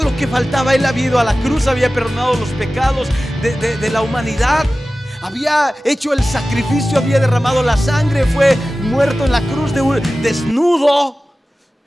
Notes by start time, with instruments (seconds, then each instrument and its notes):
0.00 picked electric bass A1, distorted electric guitar A2 E3 A3 C#4 E4, lead electric guitar B4, kick, closed hi-hat
0.51 picked electric bass A1, distorted electric guitar A2 E3 A3 C#4 E4, lead electric guitar C#5, closed hi-hat
0.78 picked electric bass A1, distorted electric guitar A2 E3 A3 C#4 E4, snare, closed hi-hat
1.28 picked electric bass F#1, distorted electric guitar A2 E3 A3 C#4 E4, lead electric guitar A4, kick, closed hi-hat
1.55 picked electric bass G1, distorted electric guitar G2 D3 G3 B3 D4, lead electric guitar B4, kick, closed hi-hat
2.06 distorted electric guitar G2 D3 G3 B3 D4, closed hi-hat
2.33 picked electric bass G1, distorted electric guitar G2 D3 G3 B3 D4, snare, closed hi-hat
2.83 picked electric bass C#2, distorted electric guitar G2 D3 G3 B3 D4, lead electric guitar C#5, kick, closed hi-hat
3.09 picked electric bass D2, distorted electric guitar D3 F#3 A3 D4, lead electric guitar D5, kick, closed hi-hat
3.59 picked electric bass D2, distorted electric guitar D3 F#3 A3 D4, lead electric guitar B4, closed hi-hat
3.86 picked electric bass D2, distorted electric guitar D3 F#3 A3 D4, lead electric guitar C#5, snare, closed hi-hat
4.36 picked electric bass D2, distorted electric guitar D3 F#3 A3 D4, kick, closed hi-hat
4.64 lead electric guitar B4, kick, crash
6.18 picked electric bass A1, distorted electric guitar A2, lead electric guitar A5, kick, crash
6.68 picked electric bass A1, distorted electric guitar A2, lead electric guitar G5, open hi-hat
6.95 picked electric bass A1, distorted electric guitar A2, lead electric guitar E5, snare, open hi-hat
7.22 lead electric guitar C5
7.45 picked electric bass D2, distorted electric guitar D3, lead electric guitar A4, open hi-hat
7.72 picked electric bass A1, distorted electric guitar A2, lead electric guitar G4, kick, open hi-hat
7.98 lead electric guitar E4
8.23 picked electric bass E2, distorted electric guitar E3, lead electric guitar E4, kick, open hi-hat
8.50 picked electric bass A1, distorted electric guitar A2, snare, open hi-hat
8.99 picked electric bass A1, distorted electric guitar A2, open hi-hat
9.27 kick, open hi-hat
9.77 open hi-hat
10.03 picked electric bass D#2, distorted electric guitar D#3, snare, open hi-hat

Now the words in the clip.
lo que faltaba. Él había ido a la cruz, había perdonado los pecados de, la humanidad. Había hecho el sacrificio, había derramado la sangre, fue muerto en la cruz de desnudo